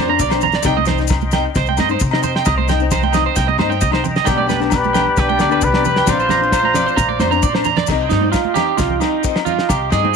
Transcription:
Already playing: F2 D5 A#5 C6
0.08 C4 D4 A#5
0.19 B1 D5, kick, maracas
0.30 C4 D4 C5, snare, low agogo, maracas
0.41 A#5, low conga, maracas
0.52 D5, snare, maracas
0.62 C2 G3 C4 D#4 D#5 G5, kick, snare, low agogo, maracas
0.66 G5
0.77 D#5, high conga
0.85 G3 C4 D#4 C5, snare, high conga, low conga, maracas
0.98 C4 D#4, snare, maracas
1.07 kick, snare, low conga, low agogo, maracas
1.21 high conga, maracas
1.31 G3 C4 D#4 G5, snare, low conga, low agogo, maracas
1.55 C2 C5, kick, snare, maracas
1.66 G5, high conga, maracas
1.77 G2 G3 C4 D#5, muted steel-string acoustic guitar stroke, snare, high conga, low agogo, maracas
1.89 C4 D#4 C5, maracas
2.00 C3, kick, maracas
2.11 C4 D#4 D#5, snare, low agogo
2.23 C5, low conga, maracas
2.36 G5, snare
2.45 C2 D#5 A#5, kick, snare, low agogo, maracas
2.58 C5, high conga
2.67 G3 D#4 G5, muted steel-string acoustic guitar stroke, snare, high conga, low conga, maracas
2.80 C4 D#4, maracas
2.91 C5, kick, snare, low conga, low agogo, maracas
3.03 G5, high conga, maracas
3.12 G3 C4 D#4 D#5, snare, low conga, low agogo, maracas
3.26 C5
3.36 C2 G5, kick, snare, maracas
3.48 D#5, high conga
3.58 G2 G3 C4 D#4 C5, snare, high conga, low agogo
3.69 C4 D#4 G5, maracas
3.81 C2 D#5, kick, maracas
3.91 C4 D#4 C5, snare, low agogo
4.04 muted clean electric guitar stroke, low conga, maracas
4.16 D#5, snare, maracas
4.24 B1 G3 B3 D4 G4 D5 G5 B5, kick, snare, low agogo, maracas
4.30 D4
4.37 D5, high conga
4.47 G3 B3 D4 B4, snare, high conga, low conga, maracas
4.60 B3 D4, snare, maracas
4.70 kick, snare, low conga, low agogo, maracas
4.74 G4 B4
4.84 high conga, maracas
4.93 G3 B3 D4 G5, snare, low conga, low agogo, maracas
5.17 B1 G4 B4, kick, snare, maracas
5.22 D4
5.29 G5, high conga, maracas
5.38 D2 G3 B3 D4 D5, snare, high conga, low agogo, maracas
5.49 B3 D4 B4, maracas
5.61 C2 B4, kick, maracas
5.66 G4
5.72 B3 D4 D5, snare, low agogo
5.85 B4, low conga, maracas
5.96 G5, snare, maracas
6.06 A#1 F3 C4 D4 D5 A#5 C6, kick, snare, low agogo, maracas
6.10 F4 C5
6.20 C5, maracas
6.29 F3 C4 D4 A#5, snare, high conga, low conga, maracas
6.41 C4 D4, maracas
6.52 C5, kick, snare, low agogo, maracas
6.63 A#5, high conga
6.74 F3 C4 D4 D5, snare, low conga, low agogo, maracas
6.86 C5, maracas
6.96 A#1 A#5, kick, snare, maracas
7.09 D5, high conga
7.19 F2 F3 C4 D4 C5, snare, high conga, low agogo, maracas
7.31 C4 D4 A#5, maracas
7.42 A#2 D5, kick, maracas
7.54 C4 D4 C5, snare, high conga, low agogo
7.64 A#5, low conga, maracas
7.76 D5, snare, low conga, maracas
7.87 C2 G3 C4 D#4 D#5 G5 C6, kick, snare, crash, low agogo, maracas
8.09 G2 G3 C4 D#4, snare, maracas
8.21 C4 D#4, high conga
8.32 F4, kick, snare, low agogo, maracas
8.45 high conga
8.54 G3 C4 D#4 G4, snare, low conga, low agogo, maracas
8.77 C2 F4, kick, snare, high conga, maracas
8.90 low conga
9.00 G3 C4 D#4, snare, low agogo, maracas
9.23 G3 C4 D#4, kick, maracas
9.36 snare, low agogo
9.45 G3 C4 F4, low conga, maracas
9.59 snare
9.69 C2 G4, kick, snare, low agogo, maracas
9.90 G2 G3 C4 D#4 G#4, snare, maracas
10.03 C4 D#4, high conga

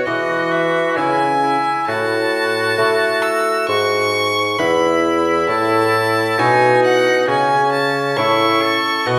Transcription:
Already playing: F#4
0.06 E3 G#3 D#5
0.51 E5
0.96 C#3 G#3 E4 B4 G#5
1.43 E4
1.87 A2 F#4 A5
2.78 A3 E4 C#5
3.22 E6
3.68 G#2 C#6
4.58 E2 E4 B4 B5
5.48 A2 A5
6.38 B2 C#4 D#4 E4 C#5 G#5
6.84 F#5
7.28 C#3 C#4 G#5
7.72 A5
8.16 A2 C#4 E4 C#5 C#6
8.62 A4
9.06 B2 F#4 D#5

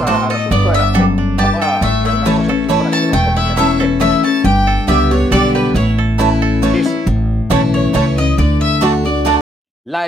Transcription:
Already playing: A1 D4 A4
0.06 A2 A3 F#4 C5 D5 A5
0.30 A4 D#5
0.51 G1 G2 B3 D5
0.74 D4 E5
0.94 F#2 B3 G4 A4 D5 G5
1.18 D4
1.38 G2 B3 G4 D5 G5 A5
1.61 A4 G5
1.81 A1 A2 A3 E5
2.05 E4 E5
2.25 E3 A3 C#4 E4 C#5 A5
2.48 C#4 E4 A4
2.69 E3 A3 C#4 E4 C#5 A5
2.92 C#4 A5
3.13 E1 E2 A3 G5
3.36 E4 E5
3.56 E3 A3 C#4 E4 C#5 E5 A5
3.80 C#4 E4 A4
4.00 E3 A3 C#4 E4 C#5 E5 A5
4.24 C#4 E4 A5
4.44 G1 G2 G4 G5
4.67 A4
4.87 C#2 D3 G3 B3 G4 D5 E5 G5
5.11 B3 D4 G4 C#5
5.31 B1 D3 G3 B3 G4 A4 D5 G5
5.54 G4 B4
5.74 A1 A2 E4 C#5
5.98 A4
6.18 E3 A3 C#4 E4 C#5 A5
6.42 A4
6.62 E3 A3 C#4 E4 C#5 A5
6.86 C#4 E4
7.06 A1 A2
7.50 B1 E3 A3 C#4 E4 C#5 A5
7.73 C#5
7.93 C#2 E3 A3 C#4 E4 C#5 A5
8.17 C#4 E4 D#5
8.38 D2 D3 D5
8.61 E5
8.81 D3 A3 D4 F#4 D5 A5
9.04 D4 F#4 D5
9.25 D3 A3 D4 F#4 D5 A5

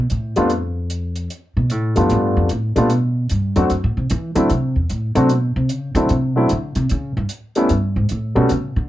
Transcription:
0.10 A2, closed hi-hat
0.36 F2 G3 A3 B3 D4 F4, closed hi-hat
0.50 closed hi-hat
0.90 closed hi-hat
1.16 closed hi-hat
1.30 closed hi-hat
1.57 B2
1.70 A2, closed hi-hat
1.96 F#2 G3 A3 B3 D4 F4, closed hi-hat
2.10 G2, closed hi-hat
2.37 F2
2.49 A2, closed hi-hat
2.76 A#2 G3 A3 B3 D4 F4, closed hi-hat
2.90 B2, closed hi-hat
3.29 G2, closed hi-hat
3.56 F2 F#3 A3 C4 D4 F#4, closed hi-hat
3.70 F#2, closed hi-hat
3.84 A2
3.97 C3
4.10 E3, closed hi-hat
4.35 D3 F#3 A3 C4 D4 E4, closed hi-hat
4.50 C3, closed hi-hat
4.76 E2
4.90 A2, closed hi-hat
5.15 C3 F#3 A3 C4 D4 F#4, closed hi-hat
5.29 B2, closed hi-hat
5.56 C3
5.69 C#3, closed hi-hat
5.95 D3 F#3 A3 C4 D4 E4, closed hi-hat
6.09 C3, closed hi-hat
6.36 B2 F#3 A3 C4 D4 E4
6.49 D3, closed hi-hat
6.75 C3, closed hi-hat
6.89 C#3, closed hi-hat
7.17 G2
7.29 closed hi-hat
7.55 G3 A3 B3 C#4 E4, closed hi-hat
7.69 G2, closed hi-hat
7.96 G#2
8.09 A2, closed hi-hat
8.35 B2 G3 A3 B3 C#4 F#4
8.49 C#3, closed hi-hat
8.76 D3

